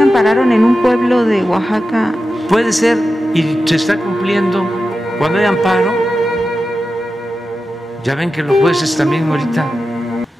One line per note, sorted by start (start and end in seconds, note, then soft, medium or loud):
0.00 1.38 A#2 medium
0.00 0.43 G4 medium
0.41 1.22 F4 medium
1.24 1.31 D#4 medium
1.30 1.41 F4 medium
1.38 7.70 A#2 medium
1.38 1.46 D#4 medium
1.45 1.56 F4 medium
1.54 1.65 D#4 medium
1.64 1.74 F4 medium
1.73 1.80 D#4 medium
1.79 1.90 F4 medium
1.89 1.99 D#4 medium
1.98 2.06 F4 medium
2.05 2.16 D#4 medium
2.14 2.22 F4 medium
2.21 2.31 D#4 medium
2.30 2.38 F4 medium
2.36 2.47 D#4 medium
2.46 2.56 F4 medium
2.54 2.64 D#4 medium
2.62 2.72 F4 medium
2.70 3.18 D#4 medium
3.18 4.01 D#4 medium
4.00 4.93 F4 medium
4.92 7.89 A#4 medium
7.70 10.24 A#2 medium
8.49 8.68 G4 medium
8.66 8.83 F4 medium
8.82 8.94 D#4 medium
8.94 9.08 D#4 medium
9.06 9.17 F4 medium
9.20 9.31 D#4 medium
9.30 9.45 C4 medium
9.44 9.59 A#3 medium
9.57 9.74 C4 medium
9.72 10.24 A#3 medium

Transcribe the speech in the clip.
ampararon en un pueblo de Oaxaca? Puede ser, y se está cumpliendo. Cuando hay amparo, ya ven que los jueces también ahorita